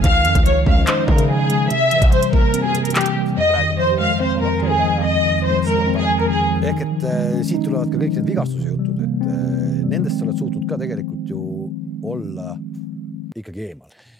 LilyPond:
<<
  \new Staff \with { instrumentName = "Violin section" } { \time 4/4 \key f \minor \tempo 4 = 144 f''4 des''8 f''8 c''8 bes'8 aes'4 | e''4 c''8 bes'8. aes'8 bes'16 g'8 r8 | ees''4 c''8 f''8 c''8 bes'8 aes'4 | ees''4 c''8 bes'8. aes'8 bes'16 aes'8 r8 |
r1 | r1 | r1 | r1 | }
  \new Staff \with { instrumentName = "Tine electric piano" } { \clef bass \time 4/4 \key f \minor ees8 f8 aes8 des'8 ees'8 ees8 f8 aes8 | c8 e8 g8 bes8 c'8 c8 e8 g8 | f,8 ees8 f8 aes8 c'8 f,8 ees8 f8 | f,8 ees8 f8 aes8 c'8 f,8 ees8 f8 |
ees8 f8 aes8 des'8 ees'8 ees8 f8 aes8 | c8 e8 g8 bes8 c'8 c8 e8 g8 | <ees f aes c'>1~ | <ees f aes c'>1 | }
  \new Staff \with { instrumentName = "808-style bass" } { \clef bass \time 4/4 \key f \minor des,8 f,16 des,8. des,8 r8 des4. | r1 | r1 | r1 |
r1 | r1 | r1 | r1 | }
  \new DrumStaff \with { instrumentName = "Drums" } \drummode { \time 4/4 <hh bd>8 hh16 <hh bd>16 hh8 bd8 <hc hh>8 bd16 hh16 r8 hh8 | hh8 hh16 <hh bd>16 hh16 hh16 bd8 hh8 hh16 hh32 hh32 <hc hh>32 hh32 hh8. | r4 r4 r4 r4 | r4 r4 r4 r4 |
r4 r4 r4 r4 | r4 r4 r4 r4 | r4 r4 r4 r4 | r4 r4 r4 r4 | }
>>